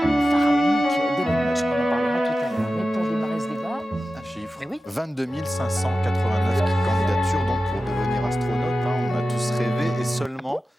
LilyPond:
<<
  \new Staff \with { instrumentName = "Violin" } { \time 6/8 \key a \major \tempo 4. = 48 r4 fis''8 r4 d''8 | r4 cis''8 r4 cis''8 | \key fis \minor cis''8 fis''4 a''4. | gis''8 fis''4 d''4. | }
  \new Staff \with { instrumentName = "Violin" } { \time 6/8 \key a \major fis''4. e''8 d''8 e''8 | cis''2~ cis''16 r8. | \key fis \minor a'2. | gis'4. fis'4. | }
  \new Staff \with { instrumentName = "Viola" } { \time 6/8 \key a \major d'4 cis'8 b4. | a4. r4. | \key fis \minor cis'2. | b4. a4. | }
  \new Staff \with { instrumentName = "Cello" } { \clef bass \time 6/8 \key a \major d,4. e,4. | a,4. e,4. | \key fis \minor fis,2. | b,2. | }
>>